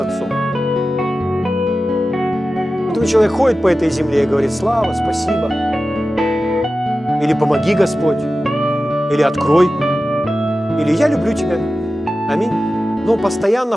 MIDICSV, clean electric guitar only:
0, 0, Header, 1, 2, 480
1, 0, Start_track
1, 0, Tempo, 903614
1, 1602, Time_signature, 4, 2, 24, 8
1, 7135, End_track
2, 0, Start_track
2, 0, Title_t, "Clean electric guitar"
2, 0, Program_c, 0, 27
2, 0, Note_on_c, 0, 76, 89
2, 151, Note_off_c, 0, 76, 0
2, 164, Note_on_c, 0, 73, 75
2, 280, Note_off_c, 0, 73, 0
2, 292, Note_on_c, 0, 71, 81
2, 521, Note_off_c, 0, 71, 0
2, 523, Note_on_c, 0, 66, 69
2, 756, Note_off_c, 0, 66, 0
2, 772, Note_on_c, 0, 71, 78
2, 1116, Note_off_c, 0, 71, 0
2, 1133, Note_on_c, 0, 66, 86
2, 1593, Note_off_c, 0, 66, 0
2, 2571, Note_on_c, 0, 78, 93
2, 2799, Note_off_c, 0, 78, 0
2, 2807, Note_on_c, 0, 76, 89
2, 2921, Note_off_c, 0, 76, 0
2, 2925, Note_on_c, 0, 78, 82
2, 3040, Note_off_c, 0, 78, 0
2, 3045, Note_on_c, 0, 73, 80
2, 3276, Note_off_c, 0, 73, 0
2, 3280, Note_on_c, 0, 71, 95
2, 3285, Note_on_c, 0, 81, 103
2, 3514, Note_off_c, 0, 71, 0
2, 3526, Note_off_c, 0, 81, 0
2, 3528, Note_on_c, 0, 78, 98
2, 4005, Note_off_c, 0, 78, 0
2, 4007, Note_on_c, 0, 76, 85
2, 4491, Note_off_c, 0, 76, 0
2, 4493, Note_on_c, 0, 74, 95
2, 4946, Note_off_c, 0, 74, 0
2, 4981, Note_on_c, 0, 73, 84
2, 5195, Note_off_c, 0, 73, 0
2, 5213, Note_on_c, 0, 74, 80
2, 5454, Note_off_c, 0, 74, 0
2, 5457, Note_on_c, 0, 76, 88
2, 6411, Note_off_c, 0, 76, 0
2, 6413, Note_on_c, 0, 81, 95
2, 7132, Note_off_c, 0, 81, 0
2, 7135, End_track
0, 0, End_of_file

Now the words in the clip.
Отцом. Поэтому человек ходит по этой земле и говорит «Слава, спасибо». Или помоги, Господь. Или открой. Или я люблю тебя. Аминь. Но постоянно